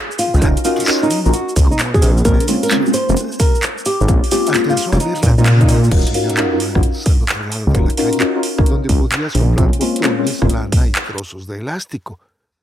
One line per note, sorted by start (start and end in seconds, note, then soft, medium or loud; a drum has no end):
0.11 cabasa soft
0.19 0.42 F4 medium
0.19 open hi-hat loud
0.19 cabasa medium
0.34 0.40 C#2 loud
0.34 cabasa soft
0.42 0.54 D#1 medium
0.42 0.52 C#4 medium
0.42 0.52 D#4 medium
0.42 0.52 F4 medium
0.42 0.52 F#4 medium
0.42 0.52 A#4 loud
0.42 kick loud
0.42 closed hi-hat medium
0.42 cabasa soft
0.57 closed hi-hat medium
0.57 cabasa soft
0.65 0.86 C#4 medium
0.65 0.86 D#4 medium
0.65 0.84 F4 loud
0.65 0.86 F4 medium
0.65 0.86 F#4 medium
0.65 0.86 A#4 medium
0.65 open hi-hat loud
0.65 cabasa medium
0.80 closed hi-hat medium
0.80 cabasa soft
0.88 0.98 C#4 loud
0.88 0.98 D#4 medium
0.88 0.98 F4 medium
0.88 0.98 F#4 medium
0.88 0.98 A#4 loud
0.88 clap loud
0.88 closed hi-hat medium
0.88 cabasa soft
1.03 1.08 C#4 medium
1.03 1.08 D#4 medium
1.03 1.18 D#4 loud
1.03 1.08 F4 medium
1.03 1.08 F#4 medium
1.03 1.08 A#4 medium
1.03 cabasa soft
1.11 open hi-hat loud
1.11 cabasa medium
1.26 1.32 A#1 medium
1.26 1.31 C#4 loud
1.26 1.31 D#4 medium
1.26 1.31 F4 medium
1.26 1.31 F#4 medium
1.26 1.31 A#4 loud
1.26 cabasa soft
1.33 1.53 F#4 medium
1.33 closed hi-hat medium
1.33 cabasa soft
1.49 cabasa soft
1.56 1.68 C#2 medium
1.56 kick loud
1.56 open hi-hat loud
1.56 cabasa medium
1.71 1.79 D#4 medium
1.71 cabasa soft
1.79 clap loud
1.79 closed hi-hat medium
1.79 cabasa soft
1.94 2.10 G#4 loud
1.94 kick loud
1.94 cabasa soft
2.02 2.22 A#1 medium
2.02 open hi-hat loud
2.02 cabasa medium
2.17 cabasa soft
2.25 2.37 A#1 loud
2.25 2.35 G#3 medium
2.25 2.35 A#3 medium
2.25 2.35 C4 medium
2.25 2.35 C#4 medium
2.25 2.35 F4 loud
2.25 2.44 A#4 loud
2.25 kick loud
2.25 closed hi-hat medium
2.25 cabasa soft
2.40 closed hi-hat medium
2.40 cabasa soft
2.48 2.69 G#3 medium
2.48 2.69 A#3 medium
2.48 2.69 C4 medium
2.48 2.69 C#4 medium
2.48 2.69 F4 medium
2.48 open hi-hat loud
2.48 cabasa medium
2.63 2.79 A#4 medium
2.63 closed hi-hat medium
2.63 cabasa soft
2.71 2.81 G#3 loud
2.71 2.81 A#3 medium
2.71 2.81 C4 medium
2.71 2.81 C#4 medium
2.71 2.81 F4 loud
2.71 clap loud
2.71 closed hi-hat medium
2.71 cabasa soft
2.86 2.91 G#3 medium
2.86 2.91 A#3 medium
2.86 2.91 C4 medium
2.86 2.91 C#4 medium
2.86 2.91 F4 medium
2.86 cabasa soft
2.94 3.17 C5 loud
2.94 open hi-hat loud
2.94 cabasa medium
3.09 3.15 F1 medium
3.09 3.14 G#3 medium
3.09 3.14 A#3 medium
3.09 3.14 C4 medium
3.09 3.14 C#4 medium
3.09 3.14 F4 loud
3.09 cabasa soft
3.17 closed hi-hat medium
3.17 cabasa soft
3.32 cabasa soft
3.40 3.63 A#4 medium
3.40 kick loud
3.40 open hi-hat loud
3.40 cabasa medium
3.55 cabasa soft
3.63 clap loud
3.63 closed hi-hat medium
3.63 cabasa soft
3.78 cabasa soft
3.86 4.09 G4 loud
3.86 open hi-hat loud
3.86 cabasa medium
4.01 4.07 G#1 loud
4.01 cabasa soft
4.08 4.20 A#1 loud
4.08 4.19 G#3 medium
4.08 4.19 A#3 medium
4.08 4.19 C4 medium
4.08 4.19 C#4 medium
4.08 4.19 F4 loud
4.08 kick loud
4.08 closed hi-hat medium
4.08 cabasa soft
4.24 open hi-hat medium
4.24 cabasa soft
4.31 4.52 G#3 medium
4.31 4.52 A#3 medium
4.31 4.52 C4 medium
4.31 4.52 C#4 medium
4.31 4.52 F4 medium
4.31 4.51 G4 loud
4.31 open hi-hat loud
4.31 cabasa medium
4.47 closed hi-hat medium
4.47 cabasa soft
4.54 4.64 G#3 loud
4.54 4.64 A#3 loud
4.54 4.64 C4 medium
4.54 4.64 C#4 medium
4.54 4.64 F4 loud
4.54 clap loud
4.54 closed hi-hat medium
4.54 cabasa soft
4.69 4.75 G#3 medium
4.69 4.75 A#3 medium
4.69 4.75 C4 medium
4.69 4.75 C#4 medium
4.69 4.75 F4 medium
4.69 4.85 F4 loud
4.69 cabasa soft
4.77 open hi-hat loud
4.77 cabasa medium
4.92 4.98 F1 medium
4.92 4.97 G#3 loud
4.92 4.97 A#3 medium
4.92 4.97 C4 medium
4.92 4.97 C#4 medium
4.92 4.97 F4 loud
4.92 cross-stick medium
4.92 cabasa soft
5.00 5.19 D#4 medium
5.00 closed hi-hat medium
5.00 cabasa soft
5.15 cabasa soft
5.23 5.35 A#2 medium
5.23 kick loud
5.23 open hi-hat loud
5.23 cabasa medium
5.38 5.89 A#2 medium
5.38 5.47 G#3 medium
5.38 5.47 A#3 medium
5.38 5.47 C4 medium
5.38 5.47 C#4 medium
5.38 5.46 D#4 medium
5.38 5.47 F4 loud
5.38 cabasa soft
5.46 clap loud
5.46 closed hi-hat medium
5.46 cabasa soft
5.61 5.66 G#3 medium
5.61 5.66 A#3 medium
5.61 5.66 C4 medium
5.61 5.66 C#4 medium
5.61 5.77 D#4 loud
5.61 5.66 F4 medium
5.61 kick loud
5.61 closed hi-hat soft
5.61 cabasa soft
5.69 cross-stick soft
5.69 open hi-hat loud
5.69 cabasa medium
5.84 cabasa soft
5.91 6.03 D#1 medium
5.91 6.02 C#4 medium
5.91 6.02 D#4 medium
5.91 6.02 F4 medium
5.91 6.02 F#4 medium
5.91 6.02 A#4 loud
5.91 kick loud
5.91 closed hi-hat medium
5.91 crash loud
6.07 closed hi-hat medium
6.14 6.35 C#4 medium
6.14 6.35 D#4 medium
6.14 6.35 F4 medium
6.14 6.35 F#4 medium
6.14 6.35 A#4 medium
6.14 open hi-hat loud
6.30 closed hi-hat medium
6.37 6.47 C#4 loud
6.37 6.48 D#4 medium
6.37 6.47 F4 medium
6.37 6.47 F#4 medium
6.37 6.47 A#4 loud
6.37 clap loud
6.37 closed hi-hat medium
6.52 6.58 C#4 medium
6.52 6.58 D#4 medium
6.52 6.58 F4 medium
6.52 6.58 F#4 medium
6.52 6.58 A#4 medium
6.60 open hi-hat medium
6.75 6.81 A#1 medium
6.75 6.81 C#4 medium
6.75 6.81 D#4 medium
6.75 6.81 F4 medium
6.75 6.81 F#4 medium
6.75 6.81 A#4 loud
6.75 kick medium
6.75 cross-stick medium
6.83 closed hi-hat medium
7.06 kick loud
7.06 open hi-hat loud
7.29 clap loud
7.29 closed hi-hat medium
7.52 open hi-hat medium
7.67 7.73 C#2 loud
7.75 7.86 D#1 medium
7.75 7.85 C#4 medium
7.75 7.85 D#4 medium
7.75 7.85 F4 medium
7.75 7.85 F#4 medium
7.75 7.85 A#4 medium
7.75 kick loud
7.75 closed hi-hat medium
7.90 closed hi-hat medium
7.97 8.19 C#4 medium
7.97 8.19 D#4 medium
7.97 8.19 F4 medium
7.97 8.19 F#4 medium
7.97 8.19 A#4 medium
7.97 open hi-hat loud
8.13 closed hi-hat medium
8.20 8.31 C#4 loud
8.20 8.31 D#4 medium
8.20 8.31 F4 medium
8.20 8.31 F#4 medium
8.20 8.31 A#4 loud
8.20 clap loud
8.20 closed hi-hat medium
8.36 8.41 C#4 medium
8.36 8.41 D#4 medium
8.36 8.41 F4 medium
8.36 8.41 F#4 medium
8.36 8.41 A#4 medium
8.43 open hi-hat loud
8.58 8.65 A#1 medium
8.58 8.64 C#4 loud
8.58 8.64 D#4 medium
8.58 8.64 F4 medium
8.58 8.64 F#4 medium
8.58 8.64 A#4 loud
8.58 kick loud
8.58 cross-stick medium
8.66 closed hi-hat medium
8.89 9.01 C#2 medium
8.89 kick medium
8.89 open hi-hat loud
9.12 clap loud
9.12 closed hi-hat medium
9.35 9.54 A#1 medium
9.35 open hi-hat medium
9.58 9.70 A#1 medium
9.58 9.68 G#3 medium
9.58 9.68 A#3 medium
9.58 9.68 C4 medium
9.58 9.68 C#4 medium
9.58 9.68 F4 medium
9.58 kick loud
9.58 closed hi-hat medium
9.73 closed hi-hat medium
9.81 10.02 G#3 medium
9.81 10.02 A#3 medium
9.81 10.02 C4 medium
9.81 10.02 C#4 medium
9.81 10.02 F4 medium
9.81 open hi-hat loud
9.96 closed hi-hat medium
10.04 10.14 G#3 medium
10.04 10.14 A#3 medium
10.04 10.14 C4 medium
10.04 10.14 C#4 medium
10.04 10.14 F4 loud
10.04 clap loud
10.04 closed hi-hat medium
10.19 10.24 G#3 medium
10.19 10.24 A#3 medium
10.19 10.24 C4 medium
10.19 10.24 C#4 medium
10.19 10.24 F4 medium
10.27 open hi-hat medium
10.42 10.48 F1 medium
10.42 10.47 G#3 medium
10.42 10.47 A#3 medium
10.42 10.47 C4 medium
10.42 10.47 C#4 medium
10.42 10.47 F4 loud
10.42 kick medium
10.42 cross-stick medium
10.50 closed hi-hat medium
10.72 kick loud
10.72 open hi-hat loud
10.95 clap loud
10.95 closed hi-hat medium